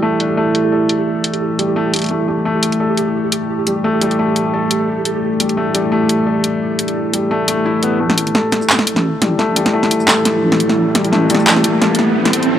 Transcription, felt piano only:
0.00 1.59 G3 medium
0.00 0.02 A3 medium
0.00 0.18 A3 medium
0.00 0.20 D4 medium
0.00 0.72 A4 medium
0.20 0.37 D4 medium
0.37 0.54 A3 medium
0.72 0.83 A4 medium
1.59 1.75 G3 medium
1.76 1.92 A3 loud
1.93 2.09 A3 medium
2.11 2.27 A3 medium
2.28 2.44 A3 medium
2.45 2.62 A3 medium
2.80 2.91 A4 medium
3.67 3.83 G3 medium
3.84 4.00 A3 medium
4.02 4.18 G3 medium
4.19 4.36 A3 medium
4.54 4.64 A4 medium
5.40 5.57 G3 medium
5.57 5.73 A3 medium
5.75 5.91 G3 medium
5.92 6.09 A3 loud
6.27 6.37 A4 medium
7.13 7.30 G3 medium
7.31 7.47 A3 loud
7.48 7.59 A3 medium
7.65 7.81 E4 medium
7.83 7.99 B3 medium
8.00 8.17 A3 loud
8.35 8.45 A4 medium
9.22 9.38 G3 medium
9.39 9.55 A3 medium
9.56 9.73 G3 loud
9.73 9.90 A3 loud
10.08 10.19 A4 medium
10.95 11.12 G3 medium
11.12 11.28 A3 loud
11.30 11.46 G3 loud
11.47 11.64 A3 loud
11.82 11.92 A4 medium

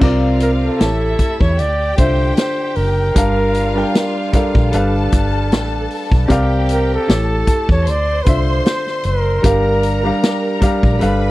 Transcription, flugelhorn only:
0.42 0.51 A#4 medium
0.65 1.43 A4 medium
1.41 1.61 C#5 medium
1.60 1.97 D5 loud
1.97 2.34 C5 loud
2.37 2.77 C5 medium
2.76 4.33 A#4 medium
6.72 6.90 A#4 medium
6.94 7.67 A4 loud
7.71 7.91 C#5 medium
7.89 8.24 D5 loud
8.23 8.30 B4 medium
8.29 8.65 C5 medium
8.65 9.07 C5 loud
9.06 10.62 A#4 medium

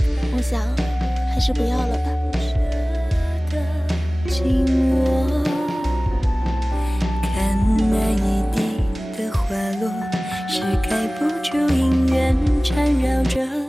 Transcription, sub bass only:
0.00 1.96 B1 loud
1.94 2.29 D2 medium
2.33 3.08 B1 loud
3.11 4.25 D#2 loud
4.28 5.42 C#2 medium
5.84 7.37 B1 medium
7.40 8.54 A1 medium
11.69 12.43 D#2 medium
12.47 13.36 B1 loud

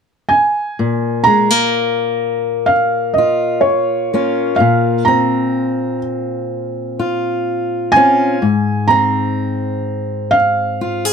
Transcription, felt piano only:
0.29 1.21 G#5 medium
1.24 2.72 A#5 medium
2.66 3.17 F5 medium
3.14 3.64 D#5 medium
3.61 4.54 C#5 medium
4.56 5.07 F5 medium
5.05 5.98 A#5 medium
7.92 8.91 G#5 medium
8.88 10.36 A#5 medium
10.31 11.12 F5 medium

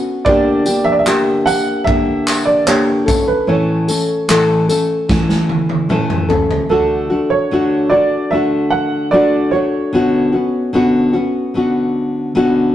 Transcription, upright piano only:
0.25 0.88 D5 medium
0.84 0.93 E5 loud
0.92 1.00 D5 medium
0.99 1.48 E5 medium
1.46 1.84 F#5 loud
1.84 2.48 E5 loud
2.45 2.67 D5 medium
2.67 3.23 C#5 medium
3.28 3.48 B4 medium
3.48 4.24 C#5 medium
6.70 7.32 A4 medium
7.30 7.93 C#5 loud
7.90 8.32 D5 medium
8.31 8.73 E5 loud
8.70 9.13 F#5 loud
9.11 9.49 D5 loud
9.51 11.10 C#5 medium

